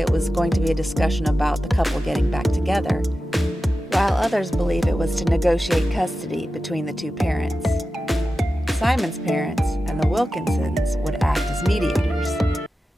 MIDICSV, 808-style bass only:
0, 0, Header, 1, 2, 480
1, 0, Start_track
1, 0, Key_signature, -1, "minor"
1, 0, Tempo, 594059
1, 59, Time_signature, 4, 2, 24, 8
1, 10232, End_track
2, 0, Start_track
2, 0, Title_t, "808-style bass"
2, 0, Program_c, 0, 38
2, 59, Note_on_c, 0, 31, 102
2, 366, Note_off_c, 0, 31, 0
2, 419, Note_on_c, 0, 31, 96
2, 726, Note_off_c, 0, 31, 0
2, 778, Note_on_c, 0, 33, 90
2, 983, Note_off_c, 0, 33, 0
2, 1018, Note_on_c, 0, 31, 108
2, 1326, Note_off_c, 0, 31, 0
2, 1379, Note_on_c, 0, 31, 85
2, 1686, Note_off_c, 0, 31, 0
2, 1739, Note_on_c, 0, 33, 88
2, 1944, Note_off_c, 0, 33, 0
2, 1980, Note_on_c, 0, 38, 107
2, 2287, Note_off_c, 0, 38, 0
2, 2340, Note_on_c, 0, 36, 85
2, 2544, Note_off_c, 0, 36, 0
2, 2699, Note_on_c, 0, 38, 93
2, 2801, Note_off_c, 0, 38, 0
2, 3659, Note_on_c, 0, 29, 83
2, 3864, Note_off_c, 0, 29, 0
2, 3899, Note_on_c, 0, 31, 104
2, 4206, Note_off_c, 0, 31, 0
2, 4260, Note_on_c, 0, 31, 103
2, 4566, Note_off_c, 0, 31, 0
2, 4620, Note_on_c, 0, 33, 89
2, 4824, Note_off_c, 0, 33, 0
2, 5819, Note_on_c, 0, 38, 108
2, 6126, Note_off_c, 0, 38, 0
2, 6179, Note_on_c, 0, 40, 93
2, 6282, Note_off_c, 0, 40, 0
2, 6539, Note_on_c, 0, 33, 84
2, 6744, Note_off_c, 0, 33, 0
2, 6779, Note_on_c, 0, 38, 110
2, 7086, Note_off_c, 0, 38, 0
2, 7138, Note_on_c, 0, 38, 93
2, 7241, Note_off_c, 0, 38, 0
2, 7739, Note_on_c, 0, 31, 111
2, 8046, Note_off_c, 0, 31, 0
2, 8099, Note_on_c, 0, 34, 89
2, 8202, Note_off_c, 0, 34, 0
2, 8459, Note_on_c, 0, 38, 91
2, 8664, Note_off_c, 0, 38, 0
2, 8699, Note_on_c, 0, 31, 110
2, 9006, Note_off_c, 0, 31, 0
2, 9059, Note_on_c, 0, 31, 89
2, 9366, Note_off_c, 0, 31, 0
2, 9419, Note_on_c, 0, 34, 86
2, 9624, Note_off_c, 0, 34, 0
2, 9659, Note_on_c, 0, 38, 110
2, 9966, Note_off_c, 0, 38, 0
2, 10019, Note_on_c, 0, 40, 95
2, 10122, Note_off_c, 0, 40, 0
2, 10232, End_track
0, 0, End_of_file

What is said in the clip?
it was going to be a discussion about the couple getting back together, while others believe it was to negotiate custody between the two parents. Simon's parents and the Wilkinsons would act as mediators.